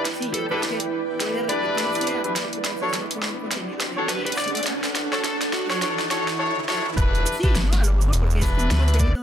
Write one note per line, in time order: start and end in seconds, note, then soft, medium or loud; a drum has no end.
0.00 3.96 E4 medium
0.00 4.23 B4 medium
0.00 2.36 D5 medium
0.00 2.36 G5 medium
0.00 riser medium
0.05 snare medium
0.05 closed hi-hat medium
0.22 closed hi-hat soft
0.33 0.45 A4 medium
0.33 closed hi-hat medium
0.51 0.64 D4 loud
0.51 0.64 E4 medium
0.51 0.64 G4 medium
0.51 0.59 A4 medium
0.51 0.64 B4 loud
0.63 snare medium
0.63 closed hi-hat medium
0.80 closed hi-hat medium
1.20 snare medium
1.20 closed hi-hat medium
1.49 2.20 D4 loud
1.49 2.20 E4 medium
1.49 2.20 G4 medium
1.49 2.20 B4 loud
1.49 2.07 D5 medium
1.49 closed hi-hat medium
1.78 snare medium
1.78 closed hi-hat medium
1.95 closed hi-hat soft
2.01 closed hi-hat medium
2.07 closed hi-hat medium
2.24 2.34 D4 medium
2.24 2.34 E4 medium
2.24 2.34 G4 medium
2.24 2.35 B4 medium
2.24 closed hi-hat soft
2.36 6.40 D4 loud
2.36 snare medium
2.36 closed hi-hat medium
2.53 closed hi-hat soft
2.64 snare medium
2.64 closed hi-hat medium
2.81 2.95 D4 medium
2.81 2.95 F#4 medium
2.81 6.40 A4 medium
2.81 2.95 A4 medium
2.81 2.95 C#5 loud
2.81 6.40 F#5 medium
2.94 snare medium
2.94 closed hi-hat medium
3.11 closed hi-hat medium
3.22 snare medium
3.51 6.40 C#5 medium
3.51 snare medium
3.51 closed hi-hat medium
3.80 snare medium
3.80 closed hi-hat medium
3.97 4.10 D4 medium
3.97 4.10 F#4 medium
3.97 4.10 A4 medium
3.97 4.10 C#5 loud
4.09 4.20 B4 medium
4.09 snare medium
4.09 closed hi-hat medium
4.26 4.33 B4 medium
4.26 closed hi-hat medium
4.32 closed hi-hat medium
4.37 4.49 D5 medium
4.37 snare medium
4.37 closed hi-hat soft
4.44 closed hi-hat soft
4.48 closed hi-hat soft
4.55 4.62 D5 medium
4.55 closed hi-hat soft
4.57 closed hi-hat medium
4.63 snare medium
4.63 closed hi-hat medium
4.66 closed hi-hat medium
4.84 snare medium
4.84 closed hi-hat soft
4.95 snare loud
4.95 closed hi-hat medium
5.12 5.22 D4 medium
5.12 5.22 F#4 medium
5.12 5.22 A4 medium
5.12 5.20 A4 medium
5.12 5.22 C#5 loud
5.12 snare medium
5.24 5.35 A4 medium
5.24 snare loud
5.24 closed hi-hat medium
5.41 snare medium
5.41 closed hi-hat medium
5.53 5.64 F#4 medium
5.53 snare loud
5.70 5.80 D4 loud
5.70 5.80 F#4 medium
5.70 5.78 F#4 medium
5.70 5.80 A4 medium
5.70 5.80 C#5 loud
5.70 snare medium
5.82 6.00 D4 loud
5.82 6.00 F#4 medium
5.82 6.00 A4 loud
5.82 6.00 C#5 loud
5.82 snare loud
5.82 closed hi-hat medium
5.82 swell medium
5.99 snare medium
6.11 6.29 D4 loud
6.11 6.29 F#4 loud
6.11 6.29 A4 loud
6.11 6.29 C#5 loud
6.11 snare loud
6.11 closed hi-hat medium
6.28 snare loud
6.39 6.58 D4 loud
6.39 6.58 F#4 medium
6.39 6.58 A4 loud
6.39 6.58 C#5 loud
6.39 high tom medium
6.57 high tom medium
6.68 6.86 D4 loud
6.68 6.86 F#4 medium
6.68 6.86 A4 medium
6.68 6.86 C#5 loud
6.68 snare medium
6.86 mid tom medium
6.97 7.24 E1 medium
6.97 7.36 D4 loud
6.97 7.36 E4 loud
6.97 7.36 G4 medium
6.97 7.37 B4 loud
6.97 kick loud
6.97 closed hi-hat medium
6.97 shaker soft
7.15 closed hi-hat soft
7.15 shaker soft
7.26 closed hi-hat medium
7.26 shaker medium
7.31 9.15 B4 medium
7.43 7.56 D4 loud
7.43 7.56 E4 medium
7.43 7.56 G4 medium
7.43 7.56 B4 loud
7.43 kick loud
7.43 shaker soft
7.55 8.11 G1 loud
7.55 snare loud
7.55 closed hi-hat medium
7.55 shaker soft
7.73 snare medium
7.73 closed hi-hat medium
7.73 shaker soft
7.84 shaker medium
8.01 shaker soft
8.13 8.69 E1 medium
8.13 closed hi-hat medium
8.13 shaker soft
8.31 shaker soft
8.42 9.13 D4 loud
8.42 9.13 E4 medium
8.42 9.13 G4 medium
8.42 9.12 B4 loud
8.42 kick medium
8.42 snare medium
8.42 closed hi-hat medium
8.42 shaker medium
8.59 shaker soft
8.70 9.15 D2 loud
8.70 8.81 B4 medium
8.70 snare loud
8.70 closed hi-hat medium
8.70 shaker soft
8.88 8.95 B4 medium
8.88 closed hi-hat medium
8.88 shaker soft
8.94 closed hi-hat medium
9.00 9.11 D5 medium
9.00 kick loud
9.00 closed hi-hat medium
9.00 shaker medium